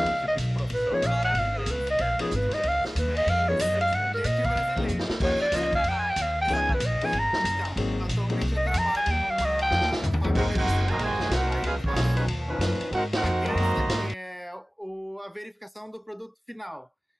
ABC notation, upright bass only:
X:1
M:4/4
L:1/8
Q:"Swing" 1/4=187
K:Db
V:1 name="Upright bass" clef=bass
D,,2 _C,,2 =A,,, z B,,,2 | A,,,2 D,,2 B,,, z A,,, z | D,, z E,,2 F,,2 G,,2 | A,,2 B,,2 C,2 F,, z |
E,, z D,,2 F,,2 E,,2 | D,,2 B,,, z A,,, z G,,,2 | A,,,2 B,,,2 C,,2 F,, z | E,, z D,,2 (3F,, E,, D,, (3=G,, E,, D,, |
[K:Dblyd] A,,,2 _G,,,2 (3B,,, A,,, G,,, C,,2 | D,, z _C,,2 E,,2 _G,, z | A,,2 F,,2 _G,, z A,,2 |]